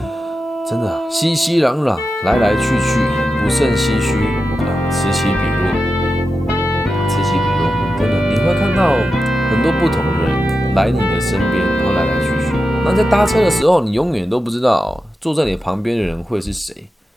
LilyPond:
<<
  \new Staff \with { instrumentName = "Horn section" } { \time 6/8 \key c \mixolydian \tempo 4. = 53 << { r2 r8 a'8 | c''4. bes'4 a'8 | g'4. a'8 r8 a'8 | b'4. d''4 c''8 |
c''4 bes'8 g'8 r8 a'8 | c''4. bes'4 a'8 | } \\ { r2. | <e' g'>4. <e' g'>4. | <c' ees'>4. r4. | <d' f'>4. <f' b'>4. |
<e' g'>4. r4. | <e' g'>4. <e' g'>4. | } >> }
  \new Staff \with { instrumentName = "Alto saxophone" } { \time 6/8 \key c \mixolydian e'2~ e'8 r8 | r2. | r2. | r2. |
r2. | r2. | }
  \new Staff \with { instrumentName = "Tine electric piano" } { \time 6/8 \key c \mixolydian r2. | <c bes c' e' g' c''>4. <bes c' ees' e' g' d''>4. | <a c' ees' f' c''>4. <a c' ees' f' c''>4. | <g, b d' f' g' d''>4. <b d' f' g' b'>4. |
<c bes c' e' g' c''>4. <bes c' e' g' bes'>4. | <c bes c' e' g' a'>4. <bes c' ees' e' g' c''>4. | }
  \new Staff \with { instrumentName = "Tonewheel organ" } { \time 6/8 \key c \mixolydian r2. | <e g bes c' g'>2. | <ees f a c' f'>2. | <b, f g bes d' g'>2. |
<e g bes c' g'>2.~ | <e g bes c' g'>2. | }
  \new Staff \with { instrumentName = "Fingered electric bass" } { \clef bass \time 6/8 \key c \mixolydian r2. | c,4 d,8 c,4 g,,8 | f,,4 g,,8 f,,4 f,,8 | g,,4 a,,8 g,,4 b,,8 |
c,4 d,8 c,4 bes,,8 | c,4 d,8 c,4 bes,,8 | }
>>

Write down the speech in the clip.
真的熙熙攘攘，来来去去，不胜唏嘘啊，此起彼落，此起彼落，真的你会看到。很多不同的人来你的身边，然后来来去去。那在搭车的时候，你永远都不知道坐在你旁边的人会是谁，